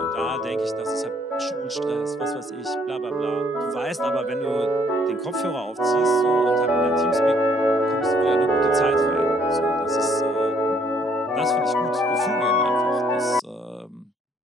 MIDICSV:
0, 0, Header, 1, 6, 480
1, 0, Start_track
1, 0, Key_signature, 3, "major"
1, 0, Tempo, 456621
1, 423, Time_signature, 3, 2, 24, 8
1, 1850, Tempo, 447761
1, 9530, Tempo, 469484
1, 11930, Tempo, 453515
1, 14176, End_track
2, 0, Start_track
2, 0, Title_t, "Flute"
2, 0, Program_c, 0, 73
2, 0, Note_on_c, 0, 88, 43
2, 176, Note_on_c, 0, 85, 36
2, 192, Note_off_c, 0, 88, 0
2, 423, Note_off_c, 0, 85, 0
2, 897, Note_on_c, 0, 81, 32
2, 983, Note_off_c, 0, 81, 0
2, 1372, Note_on_c, 0, 81, 31
2, 1457, Note_off_c, 0, 81, 0
2, 2320, Note_on_c, 0, 81, 32
2, 2408, Note_off_c, 0, 81, 0
2, 2805, Note_on_c, 0, 81, 33
2, 2892, Note_off_c, 0, 81, 0
2, 3772, Note_on_c, 0, 83, 34
2, 3858, Note_off_c, 0, 83, 0
2, 4243, Note_on_c, 0, 83, 40
2, 4330, Note_off_c, 0, 83, 0
2, 5201, Note_on_c, 0, 81, 40
2, 5287, Note_off_c, 0, 81, 0
2, 5672, Note_on_c, 0, 81, 43
2, 5760, Note_off_c, 0, 81, 0
2, 6162, Note_on_c, 0, 83, 50
2, 6398, Note_off_c, 0, 83, 0
2, 6408, Note_on_c, 0, 83, 49
2, 6635, Note_off_c, 0, 83, 0
2, 6642, Note_on_c, 0, 83, 48
2, 6863, Note_off_c, 0, 83, 0
2, 6870, Note_on_c, 0, 83, 48
2, 7109, Note_off_c, 0, 83, 0
2, 7114, Note_on_c, 0, 80, 53
2, 7351, Note_off_c, 0, 80, 0
2, 7357, Note_on_c, 0, 80, 49
2, 7592, Note_off_c, 0, 80, 0
2, 7600, Note_on_c, 0, 81, 56
2, 7834, Note_off_c, 0, 81, 0
2, 7847, Note_on_c, 0, 81, 55
2, 8070, Note_off_c, 0, 81, 0
2, 8076, Note_on_c, 0, 81, 48
2, 8313, Note_off_c, 0, 81, 0
2, 8319, Note_on_c, 0, 81, 50
2, 8556, Note_off_c, 0, 81, 0
2, 8572, Note_on_c, 0, 81, 52
2, 8796, Note_off_c, 0, 81, 0
2, 8803, Note_on_c, 0, 81, 52
2, 9041, Note_off_c, 0, 81, 0
2, 9046, Note_on_c, 0, 81, 59
2, 9277, Note_off_c, 0, 81, 0
2, 9283, Note_on_c, 0, 81, 55
2, 9523, Note_off_c, 0, 81, 0
2, 9529, Note_on_c, 0, 81, 48
2, 9758, Note_off_c, 0, 81, 0
2, 9768, Note_on_c, 0, 81, 45
2, 9997, Note_off_c, 0, 81, 0
2, 10006, Note_on_c, 0, 80, 44
2, 10238, Note_off_c, 0, 80, 0
2, 10245, Note_on_c, 0, 80, 42
2, 10480, Note_off_c, 0, 80, 0
2, 10490, Note_on_c, 0, 81, 49
2, 10722, Note_off_c, 0, 81, 0
2, 10728, Note_on_c, 0, 81, 46
2, 10964, Note_off_c, 0, 81, 0
2, 10977, Note_on_c, 0, 81, 42
2, 11209, Note_off_c, 0, 81, 0
2, 11218, Note_on_c, 0, 81, 39
2, 11451, Note_off_c, 0, 81, 0
2, 11464, Note_on_c, 0, 81, 40
2, 11694, Note_off_c, 0, 81, 0
2, 11703, Note_on_c, 0, 81, 42
2, 11932, Note_off_c, 0, 81, 0
2, 11946, Note_on_c, 0, 78, 70
2, 12391, Note_off_c, 0, 78, 0
2, 12419, Note_on_c, 0, 83, 67
2, 12482, Note_off_c, 0, 83, 0
2, 12672, Note_on_c, 0, 79, 70
2, 12900, Note_on_c, 0, 81, 62
2, 12916, Note_off_c, 0, 79, 0
2, 13138, Note_on_c, 0, 85, 73
2, 13154, Note_off_c, 0, 81, 0
2, 13365, Note_on_c, 0, 83, 67
2, 13381, Note_off_c, 0, 85, 0
2, 13626, Note_off_c, 0, 83, 0
2, 13840, Note_on_c, 0, 81, 61
2, 13903, Note_off_c, 0, 81, 0
2, 14096, Note_on_c, 0, 83, 70
2, 14176, Note_off_c, 0, 83, 0
2, 14176, End_track
3, 0, Start_track
3, 0, Title_t, "Oboe"
3, 0, Program_c, 1, 68
3, 0, Note_on_c, 1, 71, 37
3, 174, Note_off_c, 1, 71, 0
3, 184, Note_on_c, 1, 71, 34
3, 422, Note_off_c, 1, 71, 0
3, 904, Note_on_c, 1, 76, 29
3, 1072, Note_off_c, 1, 76, 0
3, 1380, Note_on_c, 1, 76, 35
3, 1548, Note_off_c, 1, 76, 0
3, 2326, Note_on_c, 1, 78, 29
3, 2497, Note_off_c, 1, 78, 0
3, 2804, Note_on_c, 1, 78, 37
3, 2976, Note_off_c, 1, 78, 0
3, 3764, Note_on_c, 1, 76, 33
3, 3935, Note_off_c, 1, 76, 0
3, 4239, Note_on_c, 1, 76, 42
3, 4411, Note_off_c, 1, 76, 0
3, 5194, Note_on_c, 1, 76, 38
3, 5365, Note_off_c, 1, 76, 0
3, 5680, Note_on_c, 1, 76, 44
3, 5851, Note_off_c, 1, 76, 0
3, 6161, Note_on_c, 1, 78, 54
3, 6397, Note_off_c, 1, 78, 0
3, 6403, Note_on_c, 1, 78, 53
3, 6636, Note_off_c, 1, 78, 0
3, 6647, Note_on_c, 1, 78, 45
3, 6867, Note_off_c, 1, 78, 0
3, 6873, Note_on_c, 1, 78, 52
3, 7111, Note_off_c, 1, 78, 0
3, 7117, Note_on_c, 1, 76, 52
3, 7346, Note_off_c, 1, 76, 0
3, 7353, Note_on_c, 1, 76, 57
3, 7590, Note_off_c, 1, 76, 0
3, 7607, Note_on_c, 1, 76, 58
3, 7837, Note_off_c, 1, 76, 0
3, 7843, Note_on_c, 1, 76, 57
3, 8073, Note_off_c, 1, 76, 0
3, 8079, Note_on_c, 1, 76, 53
3, 8309, Note_off_c, 1, 76, 0
3, 8315, Note_on_c, 1, 76, 59
3, 8546, Note_off_c, 1, 76, 0
3, 8552, Note_on_c, 1, 78, 55
3, 8790, Note_off_c, 1, 78, 0
3, 8797, Note_on_c, 1, 78, 56
3, 9038, Note_off_c, 1, 78, 0
3, 9045, Note_on_c, 1, 78, 56
3, 9279, Note_off_c, 1, 78, 0
3, 9286, Note_on_c, 1, 78, 55
3, 9520, Note_off_c, 1, 78, 0
3, 9527, Note_on_c, 1, 76, 47
3, 9751, Note_off_c, 1, 76, 0
3, 9758, Note_on_c, 1, 76, 53
3, 9989, Note_off_c, 1, 76, 0
3, 9995, Note_on_c, 1, 76, 49
3, 10222, Note_off_c, 1, 76, 0
3, 10229, Note_on_c, 1, 76, 45
3, 10469, Note_off_c, 1, 76, 0
3, 10475, Note_on_c, 1, 76, 52
3, 10713, Note_off_c, 1, 76, 0
3, 10719, Note_on_c, 1, 76, 45
3, 10955, Note_off_c, 1, 76, 0
3, 10961, Note_on_c, 1, 76, 38
3, 11195, Note_off_c, 1, 76, 0
3, 11202, Note_on_c, 1, 76, 42
3, 11436, Note_off_c, 1, 76, 0
3, 11442, Note_on_c, 1, 76, 44
3, 11683, Note_off_c, 1, 76, 0
3, 11695, Note_on_c, 1, 76, 44
3, 11928, Note_off_c, 1, 76, 0
3, 11933, Note_on_c, 1, 74, 50
3, 12060, Note_on_c, 1, 71, 42
3, 12076, Note_off_c, 1, 74, 0
3, 12179, Note_on_c, 1, 74, 48
3, 12195, Note_off_c, 1, 71, 0
3, 12298, Note_on_c, 1, 71, 46
3, 12314, Note_off_c, 1, 74, 0
3, 12418, Note_off_c, 1, 71, 0
3, 12425, Note_on_c, 1, 74, 41
3, 12542, Note_on_c, 1, 71, 42
3, 12558, Note_off_c, 1, 74, 0
3, 12654, Note_on_c, 1, 74, 46
3, 12670, Note_off_c, 1, 71, 0
3, 12769, Note_on_c, 1, 71, 41
3, 12785, Note_off_c, 1, 74, 0
3, 12885, Note_off_c, 1, 71, 0
3, 12892, Note_on_c, 1, 74, 49
3, 13014, Note_on_c, 1, 71, 42
3, 13030, Note_off_c, 1, 74, 0
3, 13134, Note_on_c, 1, 74, 48
3, 13150, Note_off_c, 1, 71, 0
3, 13249, Note_on_c, 1, 71, 41
3, 13265, Note_off_c, 1, 74, 0
3, 13371, Note_off_c, 1, 71, 0
3, 13376, Note_on_c, 1, 73, 46
3, 13495, Note_on_c, 1, 71, 43
3, 13511, Note_off_c, 1, 73, 0
3, 13617, Note_on_c, 1, 73, 46
3, 13633, Note_off_c, 1, 71, 0
3, 13737, Note_on_c, 1, 71, 41
3, 13753, Note_off_c, 1, 73, 0
3, 13855, Note_off_c, 1, 71, 0
3, 13860, Note_on_c, 1, 73, 41
3, 13972, Note_on_c, 1, 71, 45
3, 13988, Note_off_c, 1, 73, 0
3, 14098, Note_on_c, 1, 73, 45
3, 14114, Note_off_c, 1, 71, 0
3, 14176, Note_off_c, 1, 73, 0
3, 14176, End_track
4, 0, Start_track
4, 0, Title_t, "Clarinet"
4, 0, Program_c, 2, 71
4, 0, Note_on_c, 2, 68, 42
4, 418, Note_on_c, 2, 69, 53
4, 434, Note_off_c, 2, 68, 0
4, 1133, Note_on_c, 2, 71, 51
4, 1148, Note_off_c, 2, 69, 0
4, 1365, Note_off_c, 2, 71, 0
4, 1371, Note_on_c, 2, 73, 53
4, 1610, Note_on_c, 2, 71, 50
4, 1625, Note_off_c, 2, 73, 0
4, 1843, Note_off_c, 2, 71, 0
4, 1849, Note_on_c, 2, 69, 49
4, 2316, Note_off_c, 2, 69, 0
4, 2323, Note_on_c, 2, 68, 54
4, 2433, Note_off_c, 2, 68, 0
4, 2567, Note_on_c, 2, 64, 48
4, 2805, Note_on_c, 2, 66, 45
4, 2821, Note_off_c, 2, 64, 0
4, 3278, Note_off_c, 2, 66, 0
4, 3285, Note_on_c, 2, 68, 57
4, 3988, Note_off_c, 2, 68, 0
4, 3996, Note_on_c, 2, 71, 62
4, 4106, Note_off_c, 2, 71, 0
4, 4242, Note_on_c, 2, 73, 61
4, 4474, Note_off_c, 2, 73, 0
4, 4480, Note_on_c, 2, 71, 60
4, 4722, Note_on_c, 2, 69, 63
4, 4738, Note_off_c, 2, 71, 0
4, 5202, Note_on_c, 2, 66, 71
4, 5219, Note_off_c, 2, 69, 0
4, 5444, Note_on_c, 2, 64, 59
4, 5460, Note_off_c, 2, 66, 0
4, 5676, Note_off_c, 2, 64, 0
4, 5682, Note_on_c, 2, 64, 61
4, 5919, Note_off_c, 2, 64, 0
4, 6162, Note_on_c, 2, 66, 76
4, 6835, Note_off_c, 2, 66, 0
4, 6884, Note_on_c, 2, 71, 79
4, 7116, Note_off_c, 2, 71, 0
4, 7122, Note_on_c, 2, 74, 80
4, 7598, Note_on_c, 2, 73, 83
4, 7614, Note_off_c, 2, 74, 0
4, 8319, Note_off_c, 2, 73, 0
4, 8330, Note_on_c, 2, 64, 78
4, 8572, Note_on_c, 2, 66, 76
4, 8588, Note_off_c, 2, 64, 0
4, 9049, Note_off_c, 2, 66, 0
4, 9056, Note_on_c, 2, 68, 86
4, 9769, Note_on_c, 2, 69, 70
4, 9784, Note_off_c, 2, 68, 0
4, 9996, Note_off_c, 2, 69, 0
4, 10002, Note_on_c, 2, 71, 69
4, 10236, Note_off_c, 2, 71, 0
4, 10243, Note_on_c, 2, 68, 62
4, 10351, Note_off_c, 2, 68, 0
4, 10487, Note_on_c, 2, 68, 66
4, 10973, Note_on_c, 2, 69, 55
4, 10988, Note_off_c, 2, 68, 0
4, 11454, Note_off_c, 2, 69, 0
4, 11937, Note_on_c, 2, 74, 65
4, 12904, Note_on_c, 2, 78, 59
4, 12920, Note_off_c, 2, 74, 0
4, 13370, Note_off_c, 2, 78, 0
4, 13376, Note_on_c, 2, 79, 60
4, 13858, Note_on_c, 2, 78, 62
4, 13874, Note_off_c, 2, 79, 0
4, 14176, Note_off_c, 2, 78, 0
4, 14176, End_track
5, 0, Start_track
5, 0, Title_t, "French horn"
5, 0, Program_c, 3, 60
5, 895, Note_on_c, 3, 61, 32
5, 1063, Note_off_c, 3, 61, 0
5, 1373, Note_on_c, 3, 61, 34
5, 1542, Note_off_c, 3, 61, 0
5, 2326, Note_on_c, 3, 62, 35
5, 2498, Note_off_c, 3, 62, 0
5, 2797, Note_on_c, 3, 62, 36
5, 2968, Note_off_c, 3, 62, 0
5, 3764, Note_on_c, 3, 59, 37
5, 3935, Note_off_c, 3, 59, 0
5, 4237, Note_on_c, 3, 59, 42
5, 4409, Note_off_c, 3, 59, 0
5, 5196, Note_on_c, 3, 61, 45
5, 5367, Note_off_c, 3, 61, 0
5, 5683, Note_on_c, 3, 61, 48
5, 5855, Note_off_c, 3, 61, 0
5, 6166, Note_on_c, 3, 62, 52
5, 6397, Note_off_c, 3, 62, 0
5, 6404, Note_on_c, 3, 62, 46
5, 6636, Note_off_c, 3, 62, 0
5, 6642, Note_on_c, 3, 62, 53
5, 6875, Note_off_c, 3, 62, 0
5, 6885, Note_on_c, 3, 62, 46
5, 7117, Note_off_c, 3, 62, 0
5, 7126, Note_on_c, 3, 59, 55
5, 7357, Note_off_c, 3, 59, 0
5, 7364, Note_on_c, 3, 59, 50
5, 7592, Note_off_c, 3, 59, 0
5, 7598, Note_on_c, 3, 61, 57
5, 7825, Note_off_c, 3, 61, 0
5, 7832, Note_on_c, 3, 61, 52
5, 8070, Note_off_c, 3, 61, 0
5, 8083, Note_on_c, 3, 61, 54
5, 8313, Note_off_c, 3, 61, 0
5, 8319, Note_on_c, 3, 61, 46
5, 8552, Note_off_c, 3, 61, 0
5, 8559, Note_on_c, 3, 62, 55
5, 8798, Note_off_c, 3, 62, 0
5, 8803, Note_on_c, 3, 62, 53
5, 9041, Note_off_c, 3, 62, 0
5, 9047, Note_on_c, 3, 62, 52
5, 9285, Note_off_c, 3, 62, 0
5, 9299, Note_on_c, 3, 62, 53
5, 9529, Note_off_c, 3, 62, 0
5, 9535, Note_on_c, 3, 61, 51
5, 9761, Note_off_c, 3, 61, 0
5, 9768, Note_on_c, 3, 61, 45
5, 9997, Note_off_c, 3, 61, 0
5, 10002, Note_on_c, 3, 62, 46
5, 10233, Note_off_c, 3, 62, 0
5, 10239, Note_on_c, 3, 62, 41
5, 10474, Note_off_c, 3, 62, 0
5, 10480, Note_on_c, 3, 61, 46
5, 10719, Note_off_c, 3, 61, 0
5, 10726, Note_on_c, 3, 61, 45
5, 10962, Note_off_c, 3, 61, 0
5, 10971, Note_on_c, 3, 61, 44
5, 11204, Note_off_c, 3, 61, 0
5, 11210, Note_on_c, 3, 61, 39
5, 11447, Note_off_c, 3, 61, 0
5, 11451, Note_on_c, 3, 61, 42
5, 11688, Note_off_c, 3, 61, 0
5, 11694, Note_on_c, 3, 61, 36
5, 11927, Note_off_c, 3, 61, 0
5, 11932, Note_on_c, 3, 59, 45
5, 12056, Note_on_c, 3, 62, 46
5, 12072, Note_off_c, 3, 59, 0
5, 12178, Note_on_c, 3, 59, 48
5, 12194, Note_off_c, 3, 62, 0
5, 12298, Note_on_c, 3, 62, 41
5, 12314, Note_off_c, 3, 59, 0
5, 12413, Note_off_c, 3, 62, 0
5, 12420, Note_on_c, 3, 59, 46
5, 12548, Note_on_c, 3, 62, 45
5, 12564, Note_off_c, 3, 59, 0
5, 12670, Note_on_c, 3, 59, 43
5, 12686, Note_off_c, 3, 62, 0
5, 12782, Note_on_c, 3, 62, 39
5, 12798, Note_off_c, 3, 59, 0
5, 12894, Note_off_c, 3, 62, 0
5, 12901, Note_on_c, 3, 59, 43
5, 13018, Note_on_c, 3, 62, 43
5, 13034, Note_off_c, 3, 59, 0
5, 13136, Note_on_c, 3, 59, 39
5, 13152, Note_off_c, 3, 62, 0
5, 13252, Note_on_c, 3, 62, 41
5, 13268, Note_off_c, 3, 59, 0
5, 13372, Note_off_c, 3, 62, 0
5, 13383, Note_on_c, 3, 61, 44
5, 13503, Note_on_c, 3, 64, 40
5, 13519, Note_off_c, 3, 61, 0
5, 13629, Note_on_c, 3, 61, 45
5, 13645, Note_off_c, 3, 64, 0
5, 13750, Note_on_c, 3, 64, 40
5, 13766, Note_off_c, 3, 61, 0
5, 13862, Note_off_c, 3, 64, 0
5, 13873, Note_on_c, 3, 61, 46
5, 13992, Note_on_c, 3, 64, 44
5, 14008, Note_off_c, 3, 61, 0
5, 14105, Note_on_c, 3, 61, 40
5, 14121, Note_off_c, 3, 64, 0
5, 14176, Note_off_c, 3, 61, 0
5, 14176, End_track
6, 0, Start_track
6, 0, Title_t, "Bassoon"
6, 0, Program_c, 4, 70
6, 178, Note_on_c, 4, 40, 38
6, 289, Note_off_c, 4, 40, 0
6, 419, Note_on_c, 4, 45, 44
6, 821, Note_off_c, 4, 45, 0
6, 1844, Note_on_c, 4, 50, 47
6, 2248, Note_off_c, 4, 50, 0
6, 3291, Note_on_c, 4, 50, 46
6, 3688, Note_off_c, 4, 50, 0
6, 4721, Note_on_c, 4, 49, 51
6, 5122, Note_off_c, 4, 49, 0
6, 6168, Note_on_c, 4, 47, 60
6, 6587, Note_off_c, 4, 47, 0
6, 6643, Note_on_c, 4, 47, 57
6, 7063, Note_off_c, 4, 47, 0
6, 7122, Note_on_c, 4, 40, 61
6, 7542, Note_off_c, 4, 40, 0
6, 7598, Note_on_c, 4, 45, 63
6, 8021, Note_off_c, 4, 45, 0
6, 8082, Note_on_c, 4, 45, 67
6, 8506, Note_off_c, 4, 45, 0
6, 8564, Note_on_c, 4, 42, 60
6, 8991, Note_off_c, 4, 42, 0
6, 9052, Note_on_c, 4, 38, 67
6, 9477, Note_off_c, 4, 38, 0
6, 9539, Note_on_c, 4, 40, 63
6, 9947, Note_off_c, 4, 40, 0
6, 10013, Note_on_c, 4, 40, 54
6, 10432, Note_off_c, 4, 40, 0
6, 10488, Note_on_c, 4, 45, 54
6, 10913, Note_off_c, 4, 45, 0
6, 10973, Note_on_c, 4, 45, 46
6, 11397, Note_off_c, 4, 45, 0
6, 11457, Note_on_c, 4, 45, 46
6, 11879, Note_off_c, 4, 45, 0
6, 11938, Note_on_c, 4, 47, 60
6, 14176, Note_off_c, 4, 47, 0
6, 14176, End_track
0, 0, End_of_file